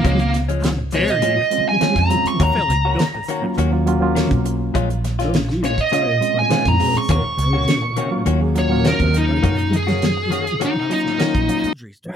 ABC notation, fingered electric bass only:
X:1
M:4/4
L:1/16
Q:1/4=102
K:Ebdor
V:1 name="Fingered electric bass" clef=bass
D,,8 z4 z F,, z2 | E,, z D,,2 z4 E,,4- E,, _C,,3 | B,,,8 z4 z F,, z2 | E,, z D,,2 z4 E,,4- E,, E,,3 |
G,,8 z4 z B,,, z2 |]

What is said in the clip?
How, dare you? My family built this country. oh gee, sorry, it's my dad. He's really sick. Oh gee, what happened? You know what? That's private. private. oh, I'm sorry. Boundaries, Dwight.